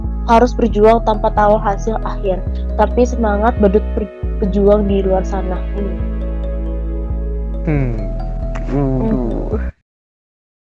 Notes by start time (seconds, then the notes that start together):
Already playing: A3 E4 G#4 C#5
0.04 A1
0.37 G#1
0.70 E1 D#3 E3 B3 G#4
0.93 E5
1.14 F#5
1.36 E1 E5
2.03 D#5
2.25 C#5
2.47 B1 F#4 A4 D#5
2.69 D#5
2.91 D#5
3.13 C#5
3.57 B1
4.23 A1 A3 E4 G#4 C#5
4.45 D#5
4.67 E5
4.89 A1 D#5
5.56 C#5
5.78 B4
6.00 A1
6.21 C#5
6.44 C#5
6.66 B4
7.10 A1
7.43 G#1
7.54 C#5
7.76 E1 D#3 E3 B3
7.98 E5
8.20 F#5
8.42 E1 E5
9.08 D#5
9.31 C#5
9.53 B1 F#4 A4 D#5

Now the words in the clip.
harus berjuang tanpa tahu hasil akhir. Tapi semangat badut per- pejuang di luar sana. Hmm. Hmm. Waduh.